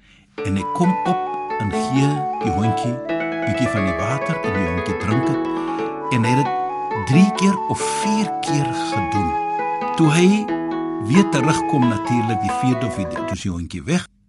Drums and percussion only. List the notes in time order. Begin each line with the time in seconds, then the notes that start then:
11.14 calabash thump, calabash click
11.59 calabash thump
11.82 calabash click
12.04 calabash thump
12.49 calabash thump, calabash click
12.94 calabash thump, calabash click
13.05 calabash click
13.16 calabash click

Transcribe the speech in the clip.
en hy kom op en gee die hondjie bietjie van die water en die hondjie drink dit en hy het dit 3 keer of 4 keer gedoen. Toe hy weer terugkom natuurlik die vierde of die toe sy hondjie weg.